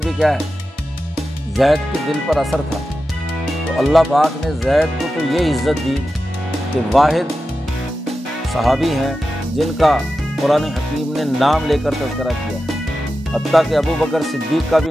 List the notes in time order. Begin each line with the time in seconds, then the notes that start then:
0.02 F#2 E4, kick, ride
0.21 ride
0.40 snare, ride
0.60 ride
0.78 C#2, kick, ride
0.97 E2, ride
1.17 D#2, snare, ride
1.36 C#2, ride
1.54 C#2 E3 G#3 C#4 G#4, kick, ride
1.67 G#4
1.75 C#2, ride
1.95 A#4, snare, ride
2.14 B4, ride
2.32 C#2 G#4, kick, ride
2.52 ride
2.72 snare, ride
2.90 C#2, kick, ride
3.07 E2 E3 B3 E4 G#4 B4, kick, ride
3.20 B4
3.29 ride
3.47 C#5, snare, ride
3.67 D#5, ride
3.77 snare
3.86 B1 B4, kick, ride
4.05 ride
4.24 snare, ride
4.43 E2, kick, ride
4.61 D#2 F#3 B3 D#4 F#4 G#4, kick, ride
4.70 G#4
4.81 D#2, ride
5.00 A#4, snare, ride
5.17 B4, ride
5.29 snare
5.37 D#2 B4, kick, ride
5.58 ride
5.76 A#4, snare, ride
5.96 F2 B4, kick, ride
6.07 snare
6.13 F#2 E3 A#3 C#4 F#4, kick, ride
6.34 ride
6.54 snare, ride
6.73 ride
6.92 C#2, kick, ride
7.10 ride
7.30 snare, ride
7.49 C2, ride
7.68 B1 F#3 B3 D#4, kick, open hi-hat
7.87 F#3 B3, open hi-hat
8.07 F#3 B3, snare, open hi-hat
8.25 F#3 B3 D#4 F#4, open hi-hat
8.44 G#1 B3 D#4 G#4, kick, open hi-hat
8.64 G#1 B3 D#4 B4, kick, open hi-hat
8.83 B3 D#4 G#4, snare, open hi-hat
9.03 B3 D#4 F#4, open hi-hat
9.22 F#1 E3 A#3 C#4 F#4, kick, open hi-hat
9.42 E3 A#3, open hi-hat
9.60 E3 A#3, snare, open hi-hat
9.80 C#2 E3 G#3 C#4 B4, kick, open hi-hat
9.99 E3 G#3, open hi-hat
10.19 C#3 E3 G#3 G#4, kick, open hi-hat
10.38 E3 G#3 C#4 F#4, snare, open hi-hat
10.57 A#1 E3 G#3 D#4, open hi-hat
10.76 B1 F#3 B3 D#4, kick, open hi-hat
10.96 F#3 B3, open hi-hat
11.15 F#3 B3, snare, open hi-hat
11.34 F#3 B3 D#4, open hi-hat
11.52 G#1 D#3 B3 D#4 F#5, kick, open hi-hat
11.72 G#1 D#3 B3 D#5, kick, open hi-hat
11.92 D#3 B3 D#4 F#5, snare, open hi-hat
12.11 D#3 B3 D#5, open hi-hat
12.30 F#1 E3 A#3 C#4 C#5, kick, open hi-hat
12.49 E3 A#3 B4, open hi-hat
12.68 E3 A#3 B4, snare, open hi-hat
12.87 C#2 E3 G#3 C#4, kick, open hi-hat
13.07 E3 G#3, open hi-hat
13.26 C#3 E3 G#3 C#5, kick, open hi-hat
13.45 E3 G#3 C#4 C#5, snare, open hi-hat
13.64 A#1 E3 G#3 B4, open hi-hat
13.83 B1 B3 D#4 F#4 C#5, kick, open hi-hat
14.02 B3 D#4 D#5, open hi-hat
14.22 B3 D#4 D#5, snare, open hi-hat
14.41 B3 D#4 F#4, open hi-hat
14.60 G#1 D#3 B3 D#4, kick, open hi-hat
14.79 G#1 D#3 B3 C#5, kick, open hi-hat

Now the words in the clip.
بھی کیا ہے؟ زید کے دل پر اثر تھا۔ تو اللہ پاک نے زید کو تو یہ عزت دی کہ واحد صحابی ہیں جن کا قرآن حکیم نے نام لے کر تذکرہ کیا ہے۔ حتیٰ کہ ابو بکر صدیق کا بھی